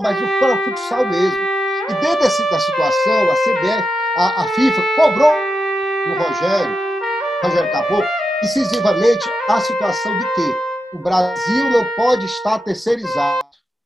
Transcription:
X:1
M:4/4
L:1/16
Q:1/4=72
K:Gm
V:1 name="Trumpet"
G3 F G4 d4 c4 | B4 A4 G4 F2 G2 | B d c e d f e2 d3 B c2 B2 | c3 z B8 z2 c2 |]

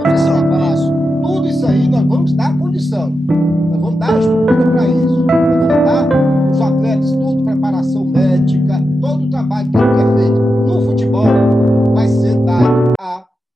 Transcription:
X:1
M:4/4
L:1/16
Q:"Swing 16ths" 1/4=74
K:Ador
V:1 name="Tine electric piano"
[Ee]6 z8 z2 | z4 [A,A]2 [B,B]4 [Ee]2 [Dd]2 c2- | c4 z12 | [A,,A,B,CGB]4- [A,,A,B,CGB] z2 [A,,A,CGcd]4- [A,,A,CGcd] z2 [B,,B,DFA]2 |]
V:2 name="Tine electric piano" clef=bass
[D,F,C]2 z6 [D,F,B,]2 z6 | [E,G,D]6 [E,G,C]8 [D,F,C]2 | z8 [D,F,B,]6 z2 | z16 |]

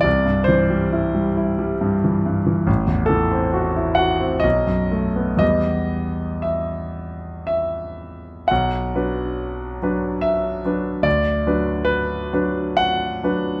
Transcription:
X:1
M:3/4
L:1/16
Q:1/4=68
K:Em
V:1 name="Grand piano"
d2 c8- c2 | z2 A4 f2 ^d4 | ^d4 e4 e4 | [K:Bm] f8 e4 |
d4 B4 f4 |]
V:2 name="Grand piano" clef=bass
C,, G,, E, G, E G, E G, G,, E, G,, E, | A,,, E,, E, C F E F C B,,, F,, A, B, | [E,,G,B,G]12 | [K:Bm] B,,,2 [F,DB]4 [F,DB]4 [F,DB]2 |
D,,2 [F,DB]4 [F,DB]4 [F,DB]2 |]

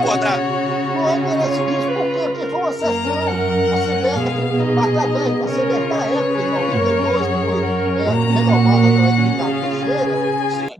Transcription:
X:1
M:6/8
L:1/16
Q:3/8=45
K:F#
V:1 name="Violin"
c6 z6 | a2 f4 e2 d4 | c12 | a2 f4 e2 g4 |]
V:2 name="Viola"
F6 c2 B2 A2 | A6 G6 | A2 G2 B2 A2 G2 A2 | F6 G6 |]
V:3 name="Violin"
F6 E4- E z | A, C F A F C G, B, D G D B, | C E G B G E A, C F A F C | A, C F A F C C E G B G E |]
V:4 name="Cello" clef=bass
C,12 | F,,6 B,,6 | C,6 F,,6 | A,,6 C,6 |]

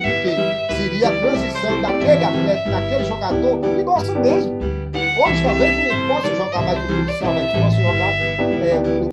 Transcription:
X:1
M:4/4
L:1/16
Q:"Swing" 1/4=184
K:G
V:1 name="Fiddle"
e2 e6 B4 d4 | e2 c4 d2 e6 e2- | e8- e2 z6 | z12 f4 |
e2 e6 c4 d3- d/2 _e/2 | e2 c4 d2 e6 e2- | e8- e2 z6 |]
V:2 name="Upright piano"
z12 z2 [A,CEG]2 | z6 [A,CEG]2 z2 [A,CEF]2 z4 | z8 [B,DEG]4 [B,DEG]2 z2 | z2 [B,DEG]6 z8 |
z2 [A,CEG]6 z8 | z16 | z6 [B,DEG]2 z2 [B,DEG]6 |]
V:3 name="Steel-string acoustic guitar"
[G,B,EG]2 z2 [G,B,EG]2 z2 [G,B,EG]2 z2 [G,B,EG]2 z2 | [C,E,G,CEA]2 z2 [C,E,G,CEA]2 z2 [C,E,G,CEA]2 z2 [C,E,G,CEA]2 z2 | [G,B,EG]2 z2 [G,B,EG]2 z2 [G,B,EG]2 z2 [G,B,EG]2 z2 | [G,B,EG]2 z2 [G,B,EG]2 z2 [G,B,EG]2 z2 [G,B,EG]2 z2 |
[C,E,G,CEA]2 z2 [C,E,G,CEA]2 z2 [C,E,G,CEA]2 z2 [C,E,G,CEA]2 z2 | [C,E,G,CEA]2 z2 [C,E,G,CEA]2 z2 [C,E,G,CEA]2 z2 [C,E,G,CEA]2 z2 | [G,B,EG]2 z2 [G,B,EG]2 z2 [G,B,EG]2 z2 [G,B,EG]2 z2 |]
V:4 name="Upright bass" clef=bass
G,,,8 D,,8 | C,,8 G,,,8 | G,,,8 D,,8 | G,,,8 D,,8 |
C,,8 G,,,8 | C,,8 B,,,4 A,,,4 | G,,,8 D,,8 |]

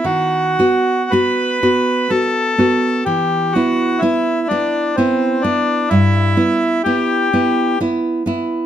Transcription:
X:1
M:3/4
L:1/8
Q:1/4=63
K:Em
V:1 name="Bandoneon"
F2 B2 A2 | G F E D C D | E2 G2 z2 |]
V:2 name="Nylon-string guitar"
^D, [B,F] [B,F] [B,F] [B,F] [B,F] | E, [B,E] [B,E] [B,E] [B,E] [B,E] | G,, [B,E] [B,E] [B,E] [B,E] [B,E] |]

